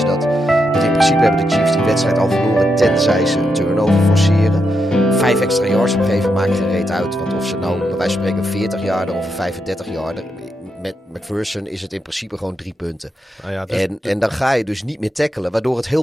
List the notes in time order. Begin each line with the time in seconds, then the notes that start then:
Already playing: D3 A#3 F4 A4 C5 G5
0.22 D5
0.49 E5
0.71 E3 B3 D4 G4 B4
0.77 E5
1.00 G5
1.26 F5
1.52 B3 D4 G4 E5
1.78 B2
2.04 D5
2.31 B3 D4 G4
2.55 D4 G4 B4 D5 E5
2.79 C3 E3 A3 D4 A4 C5 D5
2.84 D4 E5
3.09 E3 A3 D4 C5
3.87 G2 E3 A3 D4
4.64 D4 A4 C5 E5
4.90 C3 G3 B3 E4 G4 B4
4.94 E5
5.20 A4
5.49 B4
5.68 G3 B3 E4
5.94 G2
6.00 C5
6.24 B4
6.47 G3 B3 E4
6.52 C5
6.99 C3 G4 B5
7.03 E5
7.26 G3 B3 E4
7.81 B4
8.04 G2 G3 E4
8.08 C5
8.56 G4 B4 E5
8.61 E5
8.82 B3 E4 A4 D5
9.08 F3 A4 B4 E5
9.12 E5 G5
9.86 B3 E4 A4
10.13 C3
10.42 D5
10.66 B3 E4 A4 E5
11.16 F3 B3 E4 A4 B4 E5
11.20 F5 G5
11.47 E5
11.74 F5
11.96 B3 E4 A4
12.22 C3
12.74 B3 E4 A4